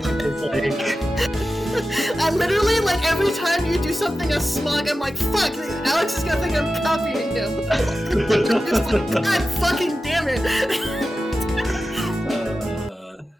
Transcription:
<<
  \new Staff \with { instrumentName = "Alto saxophone" } { \time 4/4 \key fis \minor \tempo 4 = 93 b'8. d''16 cis''8. b'16 a'8. gis'8. b'8~ | b'8 r2. r8 | a'8 b'8 cis''4 e''4 cis''4 | b'2 r2 |
a'8. cis''16 b'8 a'8 fis'8 fis'4 gis'8 | }
  \new Staff \with { instrumentName = "Clean electric guitar" } { \time 4/4 \key fis \minor <a e' gis'>16 r8 <a e' gis'>16 r16 <a e' gis'>16 <a e' gis'>16 r8. <a e' gis'>16 r8 <a e' gis'>16 <a e' gis'>16 r16 | <d' e' a'>16 r8 <d' e' a'>16 r16 <d' e' a'>16 <d' e' a'>16 r8. <d' e' a'>16 r8 <d' e' a'>16 <d' e' a'>16 r16 | <a e' gis'>16 r8 <a e' gis'>16 r16 <a e' gis'>16 <a e' gis'>16 r8. <a e' gis'>16 r8 <a e' gis'>16 <a e' gis'>16 r16 | <b cis' gis'>16 r8 <b cis' gis'>16 r16 <b cis' gis'>16 <b cis' gis'>16 r8. <b cis' gis'>16 r8 <b cis' gis'>16 <b cis' gis'>16 r16 |
<a e' gis'>16 r8 <a e' gis'>16 r16 <a e' gis'>16 <a e' gis'>16 r8. <a e' gis'>16 r8 <a e' gis'>16 <a e' gis'>16 r16 | }
  \new Staff \with { instrumentName = "Tine electric piano" } { \time 4/4 \key fis \minor << { r1 | r1 | r1 | r4. e''16 fis''16 e''8 fis''16 gis''16 a''8 b''8 |
r1 | } \\ { <a cis' e' gis'>8 r16 <a cis' e' gis'>8. r16 <a cis' e' gis''>4. r8. | <b d' fis' a'>8 r16 <b d' fis' gis' a'>8. r16 <b d' fis' gis'>4. r8. | <a cis' e' gis''>8 r16 <a cis' e' gis''>8. r16 <a cis' e' g' gis''>4. r8. | <b cis' e' gis'>8 r16 <b cis' e' gis'>8. r16 <b cis' e' gis'>4. r8. |
<a cis' e' gis''>8 r16 <a cis' e' gis'>8. r16 <a cis' e' b'>4. r8. | } >> }
  \new Staff \with { instrumentName = "Horn section" } { \time 4/4 \key fis \minor <e cis' gis'>2.~ <e cis' gis'>8 r8 | <e d' b'>2.~ <e d' b'>8 r8 | <e cis' a'>2.~ <e cis' a'>8 r8 | <e cis' gis'>2.~ <e cis' gis'>8 r8 |
<cis a fis'>2.~ <cis a fis'>8 r8 | }
  \new Staff \with { instrumentName = "Fretless electric bass" } { \clef bass \time 4/4 \key fis \minor fis,,8 r16 fis,,16 r8 e,,8 gis,,8 b,,8 r16 a,,16 e,,16 dis,,16 | e,,8 r16 e,,16 r8 a,,8 r16 e,16 a,,16 b,,16 e,16 cis,16 r16 eis,,16 | fis,,8 r16 fis,,16 r8 e,,8 a,,8 cis,8 r16 b,,16 g,,16 gis,,16 | a,,8 r16 a,,16 r8 cis,8 a,8 r16 d,16 r8 eis,,8 |
fis,,8 r16 fis,,16 r8 e,,8 fis,,8 a,,8 r16 gis,,16 e,,16 dis,,16 | }
  \new DrumStaff \with { instrumentName = "Drums" } \drummode { \time 4/4 <hh bd>16 hh16 hh16 <hh sn>16 sn16 hh16 <hh bd>16 <hh bd>16 <hh bd>16 hh16 hh16 hh16 sn16 hh16 hh16 hh16 | <hh bd>16 hh16 <hh bd>16 <hh sn>16 sn16 hh16 <hh bd>16 <hh bd>16 hh16 hh16 <hh bd>16 <hh bd>16 sn16 hh16 hh16 hh16 | <hh bd>16 hh16 hh16 <hh sn>16 sn16 hh16 <hh bd>16 <hh bd>16 <hh bd>16 hh16 hh16 hh16 sn16 hh16 hh16 hh16 | <hh bd>16 hh16 <hh bd>16 <hh sn>16 sn16 hh16 <hh bd>16 <hh bd>16 hh16 hh16 <hh bd>16 <hh bd>16 sn16 hh16 hh16 hh16 |
<hh bd>16 hh16 hh16 hh16 sn16 hh16 <hh bd>16 <hh bd>16 <hh bd>16 hh16 hh16 hh16 sn16 hh16 hh16 hh16 | }
>>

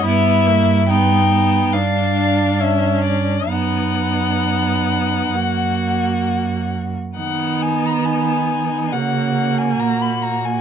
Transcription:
<<
  \new Staff \with { instrumentName = "Violin" } { \time 4/4 \key b \major \tempo 4 = 68 e''4 g''4 eis''4 e''8 d''8 | fis''2.~ fis''8 r8 | fis''8 gis''16 ais''16 gis''4 fis''8. gis''16 ais''16 b''16 ais''16 gis''16 | }
  \new Staff \with { instrumentName = "Violin" } { \time 4/4 \key b \major e'4 dis'4 d'2 | dis'2 fis'4.~ fis'16 r16 | dis'4 dis'4 fis'4 fis'4 | }
  \new Staff \with { instrumentName = "Viola" } { \time 4/4 \key b \major b8 ais8 b8 b8 d'4 cis'4 | b2 ais4.~ ais16 r16 | b2 ais2 | }
  \new Staff \with { instrumentName = "Cello" } { \clef bass \time 4/4 \key b \major g,2 g,2 | fis,2 fis,4.~ fis,16 r16 | dis2 cis4 ais,4 | }
>>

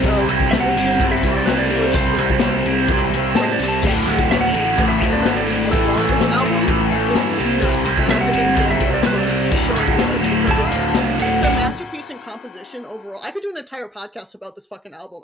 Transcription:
<<
  \new Staff \with { instrumentName = "Electric slide guitar" } { \time 4/4 \key d \mixolydian \tempo 4 = 126 r4 e''16 fis''4 e''8 d''16 b'16 d''8. | c''2 r4 \tuplet 3/2 { a''8 d''8 a''8 } | r4 e''16 fis''4 e''8 d''16 b'16 d''8. | a'2 r2 |
r4 e''16 fis''4 e''8 d''16 b'16 d''8. | r2 a''16 f''4~ f''16 fis''8 | fis''8 r2. r8 | }
  \new Staff \with { instrumentName = "Overdriven electric guitar" } { \clef bass \time 4/4 \key d \mixolydian <c g c'>8 <c g c'>8 <c g c'>8 <c g c'>8 <c g c'>8 <c g c'>8 <c g c'>8 <c g c'>8 | <c g c'>8 <c g c'>8 <c g c'>8 <c g c'>8 <c g c'>8 <c g c'>8 <c g c'>8 <c g c'>8 | <d, a, d>8 <d, a, d>8 <d, a, d>8 <d, a, d>8 <d, a, d>8 <d, a, d>8 <d, a, d>8 <d, a, d>8 | <a, e a>8 <a, e a>8 <a, e a>8 <a, e a>8 <a, e a>8 <a, e a>8 <a, e a>8 <c g c'>8 |
<c g c'>8 <c g c'>8 <c g c'>8 <c g c'>8 <c g c'>8 <c g c'>8 <c g c'>8 <c g c'>8 | <d, a, d>8 <d, a, d>8 <d, a, d>8 <d, a, d>8 <d, a, d>8 <d, a, d>8 <d, a, d>8 <d, a, d>8 | <d, a, d>8 r2. r8 | }
  \new Staff \with { instrumentName = "Picked electric bass" } { \clef bass \time 4/4 \key d \mixolydian c,8 c,8 c,8 g,,8 g,,8 c,8 c,4 | c,8 c,8 c,8 c,8 c,8 c,8 a,8 c,8 | d,,8 d,,8 d,,8 a,,8 a,,8 d,,8 gis,,4 | a,,8 a,,8 a,,8 a,,8 a,,8 a,,8 g,8 c,8 |
c,8 c,8 c,8 g,,8 g,,8 c,8 c,4 | d,,8 d,,8 d,,8 d,,8 d,,8 d,,8 c,8 d,,8 | d,,8 r2. r8 | }
  \new DrumStaff \with { instrumentName = "Drums" } \drummode { \time 4/4 <bd cymr>8 cymr16 bd16 <cymr sn>8 cymr8 <bd cymr>8 <bd cymr>8 <cymr sn>8 cymr8 | <bd cymr>8 cymr16 bd16 <cymr sn>8 cymr8 <bd cymr>8 cymr8 <cymr sn>8 cymr8 | <cymc bd>8 cymr16 bd16 <cymr sn>8 cymr8 <bd cymr>8 <bd cymr>8 <cymr sn>8 cymr8 | <bd cymr>8 cymr16 bd16 <cymr sn>8 cymr8 <bd cymr>8 cymr8 <cymr sn>8 cymr8 |
<bd cymr>8 cymr16 bd16 <cymr sn>8 cymr8 <bd cymr>8 <bd cymr>8 <cymr sn>8 cymr8 | <bd cymr>8 cymr16 bd16 <cymr sn>8 cymr8 <bd cymr>8 cymr8 <cymr sn>8 cymr8 | <cymc bd>4 r4 r4 r4 | }
>>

